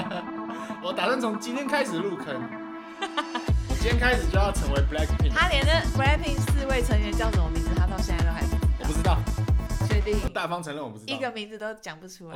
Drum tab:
CC |----------------|----------------|x---------------|----------------|
HH |----------------|----------------|x-oxx-oxx-oxx-ox|x-oxx-oxx-oxx-ox|
CP |----------------|----------------|---xx-------x---|----x-------xx--|
BD |----------------|----------------|o---o---o---o---|o---o---o---o---|

CC |----------------|----------------|
HH |x-oxx-oxx-oxx-ox|x-oxx-oxx-oxx-ox|
CP |---xx-------x---|----x-------xx--|
BD |o---o---o---o---|o---o---o---o---|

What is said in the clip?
我打算从今天开始入坑，我今天开始就要成为 Blackpink。他连那 Blackpink 四位成员叫什么名字，他到现在都还不知道。我不知道。确定？我大方承认我不知道，一个名字都讲不出来。